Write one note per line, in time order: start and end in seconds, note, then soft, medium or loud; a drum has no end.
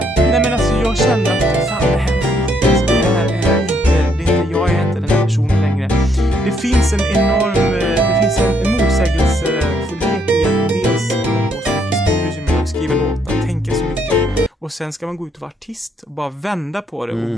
0.00 0.15 F2 medium
0.00 0.16 G5 medium
0.16 0.56 D2 medium
0.16 0.28 D3 medium
0.16 0.29 F3 medium
0.16 0.29 C4 medium
0.16 0.29 D4 medium
0.16 0.29 A4 medium
0.16 0.42 E5 medium
0.44 0.58 D#5 loud
0.57 0.97 G1 medium
0.57 0.79 D3 medium
0.57 0.80 F3 medium
0.57 0.80 B3 medium
0.57 0.80 D4 medium
0.57 0.80 G4 medium
0.57 0.84 D5 medium
0.85 0.99 F4 medium
0.97 1.38 A1 medium
0.97 1.10 D3 medium
0.97 1.10 F3 medium
0.97 1.11 B3 loud
0.97 1.11 D4 loud
0.97 1.11 G4 loud
0.97 1.25 A4 medium
1.24 1.38 B3 medium
1.24 1.39 D4 soft
1.24 1.39 G4 medium
1.24 1.40 D5 loud
1.39 1.79 B1 medium
1.39 1.62 D3 medium
1.39 1.62 F3 medium
1.39 1.62 B3 medium
1.39 1.62 D4 medium
1.39 1.62 G4 medium
1.39 1.54 E5 medium
1.54 1.68 F5 medium
1.68 1.81 E5 medium
1.80 2.20 C2 loud
1.80 1.93 D3 medium
1.80 1.93 F3 medium
1.80 1.93 B3 medium
1.80 1.93 D4 medium
1.80 1.94 G4 medium
1.80 2.07 D5 medium
2.07 2.22 B4 medium
2.21 2.61 C2 medium
2.21 2.44 C3 medium
2.21 2.44 G3 medium
2.21 2.45 A#3 medium
2.21 2.45 E4 medium
2.21 2.45 G4 medium
2.21 2.47 A#4 medium
2.48 2.61 B4 medium
2.61 3.02 A#1 loud
2.61 2.75 C3 loud
2.61 2.75 G3 medium
2.61 2.76 A#3 medium
2.61 2.75 E4 loud
2.61 2.76 G4 loud
2.61 2.87 C5 medium
2.88 3.05 A#3 medium
2.88 3.04 E4 medium
2.88 3.03 G4 medium
2.88 3.02 D5 loud
3.02 3.43 A1 medium
3.02 3.26 E3 medium
3.02 3.27 G3 medium
3.02 3.27 C#4 medium
3.02 3.27 E4 medium
3.02 3.27 A4 medium
3.02 3.28 C#5 medium
3.28 3.44 E4 medium
3.42 3.83 E2 medium
3.42 3.57 E3 medium
3.42 3.57 G3 loud
3.42 3.57 C#4 loud
3.42 3.57 E4 medium
3.42 3.68 G4 medium
3.46 3.57 A4 medium
3.69 3.85 A#4 loud
3.84 4.24 D2 medium
3.84 4.07 D3 medium
3.84 4.07 F3 medium
3.84 4.08 C4 medium
3.84 4.08 D4 medium
3.84 5.08 A4 medium
3.84 4.08 A4 medium
4.25 4.66 F2 medium
4.25 4.38 D3 medium
4.25 4.38 F3 medium
4.25 4.39 C4 loud
4.25 4.39 D4 loud
4.25 4.39 A4 loud
4.54 4.68 C4 medium
4.54 4.68 D4 medium
4.54 4.68 A4 medium
4.67 5.07 G2 medium
4.67 4.90 D3 medium
4.67 4.90 F3 medium
4.67 4.90 B3 medium
4.67 4.90 D4 medium
4.67 4.90 G4 medium
5.09 5.48 A2 medium
5.09 5.21 D3 medium
5.09 5.21 F3 medium
5.09 5.21 B3 loud
5.09 5.21 D4 loud
5.09 5.21 G4 loud
5.49 5.89 G2 medium
5.49 5.71 C3 medium
5.49 5.72 G3 medium
5.49 5.72 A#3 medium
5.49 5.72 E4 medium
5.49 5.72 G4 medium
5.89 6.30 C2 medium
5.89 6.02 C3 medium
5.89 6.02 G3 medium
5.89 6.02 A#3 medium
5.89 6.03 E4 medium
5.89 6.02 G4 loud
6.17 6.31 A#3 soft
6.17 6.31 E4 medium
6.17 6.31 G4 medium
6.31 6.71 E2 medium
6.31 6.54 C3 medium
6.31 6.54 G3 medium
6.31 6.54 A#3 medium
6.31 6.54 E4 medium
6.31 6.54 G4 medium
6.58 6.73 G4 medium
6.72 7.12 D2 medium
6.72 6.84 C3 medium
6.72 6.84 G3 medium
6.72 6.84 A#3 medium
6.72 6.85 E4 medium
6.72 6.85 G4 medium
6.72 6.99 A#4 medium
6.99 7.13 D5 medium
7.12 7.38 C2 medium
7.12 7.36 C3 medium
7.12 7.36 G3 medium
7.12 7.36 A#3 medium
7.12 7.36 E4 medium
7.12 7.36 G4 medium
7.12 7.40 E5 medium
7.39 7.55 G4 medium
7.39 muted upright bass stroke soft
7.54 7.94 G1 medium
7.54 7.66 C3 medium
7.54 7.67 G3 medium
7.54 7.67 A#3 medium
7.54 7.67 E4 medium
7.54 7.67 G4 medium
7.54 7.81 A#4 medium
7.80 7.96 A#3 soft
7.80 7.95 E4 soft
7.80 7.95 G4 medium
7.80 7.95 D5 medium
7.96 8.36 A1 medium
7.96 8.18 C3 medium
7.96 8.18 G3 medium
7.96 8.18 A#3 medium
7.96 8.18 E4 medium
7.96 8.19 G4 medium
7.96 8.22 E5 medium
8.22 8.38 G4 medium
8.36 8.77 A#1 medium
8.36 8.48 C3 medium
8.36 8.49 G3 medium
8.36 8.48 A#3 medium
8.36 8.49 E4 medium
8.36 8.49 G4 medium
8.36 8.63 A#4 medium
8.65 8.78 D5 medium
8.77 9.17 C2 medium
8.77 9.00 C3 medium
8.77 9.00 G3 medium
8.77 9.00 A#3 medium
8.77 9.00 E4 medium
8.77 9.01 G4 medium
8.77 9.04 E5 medium
9.05 9.19 D5 medium
9.18 9.43 D2 medium
9.18 9.30 C3 medium
9.18 9.30 G3 medium
9.18 9.30 A#3 medium
9.18 9.30 E4 medium
9.18 9.31 G4 medium
9.18 9.45 C5 medium
9.45 9.60 A#3 soft
9.45 9.60 E4 medium
9.45 9.59 G4 medium
9.45 9.60 B4 medium
9.45 muted upright bass stroke soft
9.60 10.00 E2 medium
9.60 9.82 C3 medium
9.60 9.82 G3 medium
9.60 9.83 A#3 medium
9.60 9.83 E4 medium
9.60 9.83 G4 medium
9.60 9.86 A#4 medium
9.89 10.02 D4 medium
10.00 10.40 F#2 medium
10.00 10.12 C3 medium
10.00 10.13 G3 medium
10.00 10.13 A#3 medium
10.00 10.13 E4 medium
10.00 10.27 G4 medium
10.00 10.13 G4 medium
10.28 10.44 A#4 medium
10.42 10.82 G2 medium
10.42 10.64 C3 medium
10.42 10.65 G3 medium
10.42 10.65 A#3 medium
10.42 10.65 E4 medium
10.42 10.65 G4 medium
10.42 10.69 A4 medium
10.69 10.83 A#4 medium
10.82 11.22 A#2 medium
10.82 10.95 C3 medium
10.82 10.95 G3 medium
10.82 10.95 A#3 medium
10.82 10.95 E4 medium
10.82 10.96 G4 medium
10.82 11.09 B4 medium
11.10 11.23 A#3 soft
11.10 11.24 E4 soft
11.10 11.24 G4 medium
11.10 11.24 C5 loud
11.24 11.48 A2 medium
11.24 11.46 C3 soft
11.24 11.46 G3 medium
11.24 11.46 A#3 medium
11.24 11.46 E4 medium
11.24 11.47 G4 medium
11.24 11.50 A#4 medium
11.50 11.65 C5 medium
11.50 muted upright bass stroke soft
11.65 12.05 G2 medium
11.65 11.77 C3 medium
11.65 11.77 G3 medium
11.65 11.77 A#3 medium
11.65 11.77 E4 medium
11.65 11.77 G4 medium
11.65 11.91 D5 medium
11.92 12.06 F5 loud
12.06 12.46 F2 medium
12.06 12.28 F3 medium
12.06 12.28 C4 medium
12.06 12.28 D#4 medium
12.06 12.28 A4 medium
12.06 13.29 D#5 medium
12.47 12.87 D#2 medium
12.47 12.59 F3 medium
12.47 12.59 C4 medium
12.47 12.59 D#4 loud
12.47 12.60 A4 medium
12.74 12.89 C4 soft
12.74 12.88 D#4 soft
12.74 12.88 A4 medium
12.87 13.27 C2 medium
12.87 13.10 F3 medium
12.87 13.11 C4 medium
12.87 13.11 D#4 medium
12.87 13.11 A4 medium
13.29 13.69 A1 medium
13.29 13.41 F3 medium
13.29 13.41 C4 medium
13.29 13.41 D#4 medium
13.29 13.41 A4 medium
13.69 14.09 F1 medium
13.69 13.91 F3 medium
13.69 13.92 C4 medium
13.69 13.92 D#4 medium
13.69 13.92 A4 medium
13.97 14.11 D#5 medium
14.10 14.46 G1 medium
14.10 14.22 F3 medium
14.10 14.22 C4 medium
14.10 14.22 D#4 medium
14.10 14.22 A4 medium
14.10 14.36 C5 medium
14.36 14.46 C4 soft
14.36 14.46 D#4 medium
14.36 14.46 A4 medium
14.36 14.46 A#4 medium